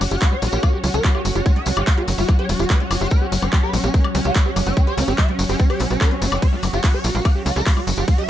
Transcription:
Already playing: F#3 C#4 F#4 C#5 F#5
0.01 F#1 G3, open hi-hat, tambourine, high woodblock
0.11 F#1 F#4 G4, closed hi-hat, tambourine
0.21 F#3 F#4, kick, clap, closed hi-hat, tambourine
0.32 G3 C#5
0.42 A#1 F#3 F#4, open hi-hat, tambourine
0.52 A#1 A#3 F#4 G4, closed hi-hat, tambourine
0.63 G3 A#3 F#4, kick, closed hi-hat, tambourine, high woodblock
0.73 G4
0.83 C#2 F#3 F#4, open hi-hat, tambourine
0.94 C#2 G3 A#4, closed hi-hat, tambourine
1.04 F#3 F#4, kick, clap, closed hi-hat, tambourine
1.15 F#4 G4, high woodblock
1.25 F#1 G3, open hi-hat, tambourine
1.35 F#1 F#4 G4, closed hi-hat, tambourine
1.46 F#3 F#4, kick, closed hi-hat, tambourine
1.56 G3 E5, closed hi-hat
1.66 C#2 F#3 F#4, open hi-hat, tambourine
1.76 G1 F#4 G4, closed hi-hat, tambourine, high woodblock
1.87 G3 F#5, kick, clap, closed hi-hat, tambourine
1.98 A#3 F#4 G4, closed hi-hat
2.08 F#1 F#3, open hi-hat, tambourine
2.18 F#1 G3 E4 F#4, open hi-hat, tambourine
2.28 F#3 F#4, kick, closed hi-hat, tambourine, high woodblock
2.39 G4 C#5, closed hi-hat
2.49 E1 G3 F#4, open hi-hat, tambourine
2.59 E1 F#4 G4, closed hi-hat, tambourine
2.70 F#3 B4, kick, clap, closed hi-hat, tambourine
2.80 G3 F#4, closed hi-hat
2.91 F#1 F#3 F#4, open hi-hat, tambourine, high woodblock
3.01 F#1 F#4 G4, closed hi-hat, tambourine
3.10 G3 B4, kick, closed hi-hat, tambourine
3.22 C#4 G4
3.32 F#1 F#3, open hi-hat, tambourine
3.42 F#1 G3 C#4, closed hi-hat, tambourine, high woodblock
3.53 F#3 C#4, kick, clap, closed hi-hat, tambourine
3.63 G4 B4
3.73 A#1 G3 C#4, open hi-hat, tambourine
3.84 A#1 A#3 C#4 G4, closed hi-hat, tambourine
3.94 F#3 A#3 C#4, kick, closed hi-hat, tambourine
4.04 G3, high woodblock
4.15 C#2 F#3 C#4, open hi-hat, tambourine
4.24 C#2 F#4 G4, tambourine
4.35 G3 C#4, kick, clap, closed hi-hat, tambourine
4.46 C#4 G4
4.56 F#1 F#3, open hi-hat, tambourine, high woodblock
4.66 F#1 G3 C#4, closed hi-hat, tambourine
4.77 F#3 C#4, kick, closed hi-hat, tambourine
4.87 G4 C#5, closed hi-hat
4.98 C#2 G3 A#3 C#4, open hi-hat, tambourine
5.08 G1 C#4 G4, closed hi-hat, tambourine
5.18 F#3 E5, kick, clap, closed hi-hat, high woodblock
5.29 G3 C#4, closed hi-hat
5.39 F#1 F#3, open hi-hat, tambourine
5.49 F#1 C#4 G4, open hi-hat, tambourine
5.60 G3 C#4, kick, closed hi-hat, tambourine
5.70 G4 C#5, closed hi-hat, high woodblock
5.80 B1 G3 C#4, open hi-hat, tambourine
5.90 B1 C#4 F#4, closed hi-hat, tambourine
6.01 F#3 C#4 A#4, kick, clap, closed hi-hat, tambourine
6.11 F#3 C#4, closed hi-hat
6.22 F#1 F#3 C#4, open hi-hat, tambourine
6.32 F#1 F#3 C#4, closed hi-hat, tambourine, high woodblock
6.42 F#3 C#5, kick, closed hi-hat, ride, tambourine
6.53 G3 F#4
6.63 F#1 F#3, open hi-hat, tambourine, high woodblock
6.73 F#1 F#4 G4, closed hi-hat, tambourine
6.84 G3 F#4, kick, clap, closed hi-hat, ride, tambourine
6.94 G4 C#5
7.04 A#1 F#3 F#4, open hi-hat, tambourine
7.15 A#1 G3 A#3 F#4, closed hi-hat, tambourine
7.25 F#3 A#3 F#4, kick, closed hi-hat, ride, tambourine, high woodblock
7.35 G4
7.46 C#2 G3 F#4, open hi-hat, tambourine
7.56 C#2 G4 A#4, closed hi-hat, tambourine
7.66 F#3 F#4, kick, clap, closed hi-hat, ride
7.77 G3 F#4, high woodblock
7.87 F#1 F#3, open hi-hat, tambourine
7.97 F#1 F#4 G4, closed hi-hat, tambourine
8.08 G3 F#4, kick, closed hi-hat, ride, tambourine
8.18 G4 E5, closed hi-hat

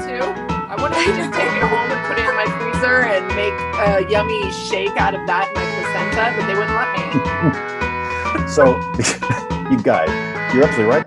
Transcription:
Already playing: B1 B2 C#4 F#4
0.21 F#4, cross-stick, closed hi-hat, low agogo
0.35 B3 G#4
0.49 A4, kick, cross-stick, high conga, low agogo
0.77 G#1 C#4 A4, snare, low conga
0.92 B4, snare
1.05 A1 A3 A4 C#5, kick, cross-stick, closed hi-hat, muted conga, low agogo
1.20 G#4
1.32 A1 G#3 B4, closed hi-hat, muted conga
1.48 G#3 C#5, cross-stick, closed hi-hat, low agogo
1.61 A4, kick, closed hi-hat, high conga
1.90 E3 A3 A4, cross-stick, closed hi-hat, low agogo
2.04 G#4, closed hi-hat
2.17 C#4 A4, kick, closed hi-hat, muted conga
2.32 B4
2.45 E3 G#4 C#5, cross-stick, closed hi-hat, high conga, low agogo
2.60 B3 B4, closed hi-hat
2.73 F1 E3 A4, kick, cross-stick, closed hi-hat, high conga, low agogo
2.88 G#4
3.01 B2 C#4 F#4 G#4, closed hi-hat
3.16 closed hi-hat
3.29 E1 B3 B4, kick, cross-stick, closed hi-hat, muted conga, low agogo
3.58 E1 B4, closed hi-hat, muted conga
3.73 D5, muted steel-string acoustic guitar stroke, cross-stick, closed hi-hat, low agogo
3.86 C#5, kick, closed hi-hat, high conga
4.14 B3 B4, closed hi-hat, muted conga, high conga, low conga, low agogo
4.29 closed hi-hat
4.42 B1 C#4 A4, kick, closed hi-hat, muted conga
4.70 cross-stick, closed hi-hat, low agogo
4.86 B3 A4, closed hi-hat
4.99 B1, kick, cross-stick, closed hi-hat, high conga, low agogo
5.15 G#4
5.27 D4 A4, closed hi-hat
5.43 C#5, closed hi-hat
5.55 A1 A3 A4 C#5, kick, cross-stick, closed hi-hat, muted conga, low agogo
5.70 G#4
5.84 A1 G#3 B4, closed hi-hat, muted conga
5.98 G#3 C#5, cross-stick, closed hi-hat, low agogo
6.12 A4, kick, closed hi-hat, high conga
6.39 E3 A3 A4, cross-stick, closed hi-hat, muted conga, low agogo
6.55 G#4, closed hi-hat
6.68 C#4 A4, kick, closed hi-hat, muted conga
6.83 B4
6.97 E3 G#4 C#5, cross-stick, closed hi-hat, high conga, low agogo
7.10 B3 B4, closed hi-hat
7.25 F#1 E3 A4, kick, cross-stick, closed hi-hat, high conga, low agogo
7.40 A4
7.53 B2 C#4 F#4 G#4, closed hi-hat
7.68 closed hi-hat
7.81 E1 B3 B4, kick, cross-stick, closed hi-hat, muted conga, low agogo
8.09 E1 B4, closed hi-hat, muted conga
8.25 A3 D5, cross-stick, closed hi-hat, low agogo
8.38 C#5, kick, closed hi-hat, high conga
8.66 B3 B4, closed hi-hat, muted conga, high conga, low conga, low agogo
8.81 closed hi-hat
8.94 B1 C#4, muted clean electric guitar stroke, kick, closed hi-hat, muted conga
9.22 B4, cross-stick, closed hi-hat, low agogo
9.37 B3 A4, closed hi-hat
9.50 B1, kick, cross-stick, closed hi-hat, high conga, low agogo
9.65 G#4
9.78 D4, muted clean electric guitar stroke, closed hi-hat
9.93 C#5, closed hi-hat
10.07 A1 A3 A4 C#5, kick, cross-stick, closed hi-hat, muted conga, low agogo
10.22 muted clean electric guitar stroke
10.35 A1 G#3 G#4 B4, closed hi-hat, muted conga
10.49 G#3, muted clean electric guitar stroke, cross-stick, closed hi-hat, low agogo
10.63 G#3 A4 B4, kick, closed hi-hat, high conga
10.91 F#3 A3 A4, cross-stick, closed hi-hat, muted conga, low agogo

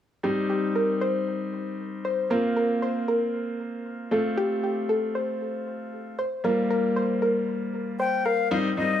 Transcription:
0.23 G3 C4 D#4 G4
0.50 G4
0.75 A#4
1.01 C5
2.05 C5
2.30 A#3 C4 F4 A#4
2.56 A#4
2.82 C5
3.08 A#4
4.11 A3 C4 F4 A4
4.37 G4
4.63 G4
4.89 A4
5.15 C5
6.19 C5
6.44 G3 A#3 F4 A#4
6.70 A#4
6.96 C5
7.22 A#4
8.00 C5 G5
8.25 A#4 F5
8.51 G3 C4 D#4 F5
8.77 G3 C4 D#4 D#5

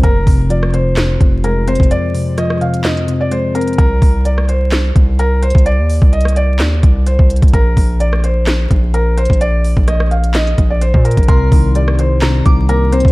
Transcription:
0.03 F1 F2 A#4, kick, closed hi-hat
0.27 F1 C3, kick, open hi-hat
0.50 F3 D5, closed hi-hat
0.63 cross-stick
0.73 C3 C5, closed hi-hat
0.97 F2, snare, clap, closed hi-hat
1.20 F1 C3, kick, closed hi-hat
1.44 G#3 A#4, closed hi-hat
1.67 C4 C5, closed hi-hat
1.75 closed hi-hat
1.80 F1, kick, closed hi-hat
1.91 F2 D5, closed hi-hat
2.14 C3, open hi-hat
2.38 F3 D#5, cross-stick, closed hi-hat
2.50 cross-stick
2.61 C3 F5, closed hi-hat
2.74 closed hi-hat
2.84 F2 D#5, snare, clap, closed hi-hat
2.97 closed hi-hat
3.08 C3, closed hi-hat
3.21 D5
3.31 G#3 C5, closed hi-hat
3.55 C4 A#4, closed hi-hat
3.61 closed hi-hat
3.67 closed hi-hat
3.73 closed hi-hat
3.78 C2 A#4, kick, closed hi-hat
4.02 C2, kick, open hi-hat
4.25 D5, closed hi-hat
4.38 cross-stick
4.49 C5, closed hi-hat
4.72 snare, clap, closed hi-hat
4.96 C2, kick, closed hi-hat
5.19 A#4, closed hi-hat
5.42 C5, closed hi-hat
5.50 closed hi-hat
5.55 C2, kick, closed hi-hat
5.66 D5, closed hi-hat
5.78 D#2
5.90 open hi-hat
6.02 C2, kick
6.13 D#5, closed hi-hat
6.21 closed hi-hat
6.25 cross-stick, closed hi-hat
6.36 D5, closed hi-hat
6.59 D#2, snare, clap, closed hi-hat
6.83 C2, kick, closed hi-hat
7.06 C5, closed hi-hat
7.19 C2, kick
7.30 closed hi-hat
7.36 closed hi-hat
7.42 C2, kick, closed hi-hat
7.48 closed hi-hat
7.53 A#1 A#4, kick, closed hi-hat
7.77 A#1, kick, open hi-hat
8.00 D5, closed hi-hat
8.13 cross-stick
8.24 C5, closed hi-hat
8.47 snare, clap, closed hi-hat
8.71 A#1, kick, closed hi-hat
8.94 A#4, closed hi-hat
9.17 C5, closed hi-hat
9.25 closed hi-hat
9.30 A#1, kick, closed hi-hat
9.41 D5, closed hi-hat
9.64 open hi-hat
9.77 A#1, kick
9.88 D#5, cross-stick, closed hi-hat
10.00 cross-stick
10.11 F5, closed hi-hat
10.24 closed hi-hat
10.34 D#5, snare, clap, closed hi-hat
10.47 closed hi-hat
10.58 A#1, kick, closed hi-hat
10.70 D5
10.81 C5, closed hi-hat
10.94 A#2, kick
11.05 A#4, closed hi-hat
11.11 closed hi-hat
11.17 A#1, kick, closed hi-hat
11.23 closed hi-hat
11.28 C2 C3 A#4 C6, kick, closed hi-hat
11.52 C2 D#3, kick, open hi-hat
11.75 G3 D5, closed hi-hat
11.88 cross-stick
11.99 D#3 C5, closed hi-hat
12.22 C3 A#5, snare, clap, closed hi-hat
12.45 C2 D#3 D6, kick, closed hi-hat
12.69 A#3 A#4, closed hi-hat
12.92 C4 C5, closed hi-hat
13.00 closed hi-hat
13.05 C2, kick, closed hi-hat

